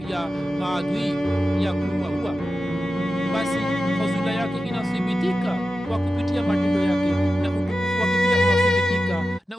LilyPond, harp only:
\new Staff \with { instrumentName = "Harp" } { \clef bass \time 4/4 \key b \minor \tempo 4 = 52 <b,, ges>16 d16 fis16 d16 fis,16 fis16 b16 fis16 ais,,16 e16 fis16 e16 ais,16 fis16 cis'16 fis16 | b,,16 fis16 b16 fis16 fis,16 b16 fis16 b16 fis,16 fis16 b16 fis16 fis,16 b16 fis16 b16 | }